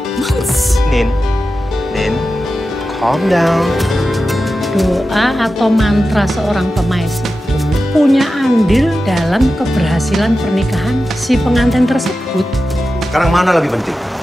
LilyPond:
<<
  \new Staff \with { instrumentName = "Steel-string acoustic guitar" } { \time 4/4 \key d \mixolydian \tempo 4 = 125 <g d' g' b'>4 <g d' g' b'>8 <d' g' b'>4 <d' g' b'>4 <d' fis' a'>8 | <d a d' fis' a'>4 <a d' fis' a'>8 <d' fis' a'>4 <d' fis' a'>4 <d' fis' a'>8 | <a, e a cis' e' a'>4 <a cis' e' a'>8 <a cis' e' a'>4 <a cis' e' a'>4 <a cis' e' a'>8 | <d a d' fis' a'>4 <a d' fis' a'>8 <d' fis' a'>4 <d' fis' a'>4 <d' fis' a'>8 |
<g d' g' b'>4 <g d' g' b'>8 <d' g' b'>4 <d' g' b'>4 <d' fis' a'>8 | <d a d' fis' a'>4 <a d' fis' a'>8 <d' fis' a'>4 <d' fis' a'>4 <d' fis' a'>8 | <c e g c' e' c''>4 <g c' e' c''>8 <g c' e' c''>4 <g c' e' c''>4 <g c' e' c''>8 | }
  \new Staff \with { instrumentName = "Picked electric bass" } { \clef bass \time 4/4 \key d \mixolydian r1 | r1 | r1 | d,2 a,,4. d,8 |
g,,8 r4. g,,4. d,16 r16 | d,2 a,,4. d,8 | c,8 r4. c,4. c,16 r16 | }
  \new DrumStaff \with { instrumentName = "Drums" } \drummode { \time 4/4 r4 r4 r4 r4 | r4 r4 r4 r4 | r4 r4 r4 r4 | <hh bd>8 hh8 <hh sn>8 hh8 <hh bd>8 hh8 <hh sn>8 <hh bd>8 |
<hh bd>8 hh8 <hh sn>8 hh8 <hh bd>8 hh8 <hh sn>8 <hh bd>8 | hh8 hh8 <hh sn>8 hh8 <hh bd>8 hh8 <hh sn>8 <hh bd>8 | <hh bd>8 hh8 <hh sn>8 hh8 <hh bd>8 hh8 <hh sn>8 <hh bd>8 | }
>>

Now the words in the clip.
months. Nin, Nin, calm down. Doa atau mantra seorang pemais itu punya andil dalam keberhasilan pernikahan si pengantin tersebut. Sekarang mana lebih penting?